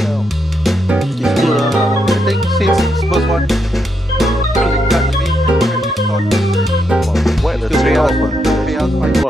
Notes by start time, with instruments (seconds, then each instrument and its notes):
Already playing: tonewheel organ G#2
0.31 tonewheel organ D#2, ride
0.52 ride
0.65 tonewheel organ F#2, snare, hi-hat pedal, ride
0.89 hollow-body jazz guitar D#3 B3 C#4 G4
1.01 tonewheel organ C#3, ride
1.13 tonewheel organ B2
1.23 tonewheel organ G2, hollow-body jazz guitar D#3 B3 C#4 G4, snare
1.36 tonewheel organ B2 E5, snare, hi-hat pedal, ride
1.58 tonewheel organ D5, ride
1.72 tonewheel organ G#2 D#5, hollow-body jazz guitar G#3 C4 G4 A#4, ride
1.96 tonewheel organ C#5
2.08 tonewheel organ G2 C5, snare, hi-hat pedal, ride
2.30 tonewheel organ A#4, ride
2.43 tonewheel organ F2 C5, ride
2.66 hollow-body jazz guitar G#3 C4 G4 A#4, tonewheel organ C#5
2.78 tonewheel organ D#2 A#4, snare, hi-hat pedal, ride
3.02 tonewheel organ G4
3.13 tonewheel organ C#2 G#4, hollow-body jazz guitar G#3 B3 E4, ride
3.37 tonewheel organ C#4
3.49 tonewheel organ G#1, snare, hi-hat pedal, ride
3.62 snare
3.73 snare
3.84 tonewheel organ F#1, ride
4.09 tonewheel organ C5
4.19 tonewheel organ A#1 C#5, hollow-body jazz guitar F#3 A#3 E4 G#4, snare, hi-hat pedal, ride
4.44 tonewheel organ D#5
4.55 tonewheel organ G#1 F5, hollow-body jazz guitar G#3 C4 G4 A#4, ride
4.90 tonewheel organ C2, snare, hi-hat pedal, ride
5.12 tonewheel organ C#5, ride
5.26 tonewheel organ D#2 C5, ride
5.48 hollow-body jazz guitar G#3 C4 G4 A#4, tonewheel organ A#4
5.61 tonewheel organ A#2 C5, snare, hi-hat pedal, ride
5.83 tonewheel organ A#2 C#5, ride
5.96 tonewheel organ G#2 C5, ride
6.19 tonewheel organ D#4
6.31 tonewheel organ G2 G4, snare, hi-hat pedal, ride
6.53 tonewheel organ A#4, ride
6.66 tonewheel organ F2 C5, ride
6.89 hollow-body jazz guitar G#3 C4 G4 A#4
7.02 tonewheel organ D#2, hi-hat pedal
7.14 snare
7.26 snare
7.38 tonewheel organ G#1, kick, crash
7.73 tonewheel organ C2 C4 F4, hollow-body jazz guitar G#3 C4 G4 A#4, snare, hi-hat pedal, ride
7.95 ride
8.08 tonewheel organ A#1 C4 D#4, ride
8.31 tonewheel organ A#1 C4 D#4
8.43 tonewheel organ G#1, hollow-body jazz guitar G#3 C4 G4 A#4, snare, hi-hat pedal, ride
8.66 tonewheel organ G#1
8.79 tonewheel organ C2 F#3 C4, ride
9.03 hollow-body jazz guitar F#3 A#3 D#4
9.14 tonewheel organ D#2 C4 D#4, snare, hi-hat pedal, ride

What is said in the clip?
now. It's good. Uh, I think since Spurs one, Lingard maybe can trade with Son. Then Wow, what still pay us- off, ah, you guys. pay us know. five Wow.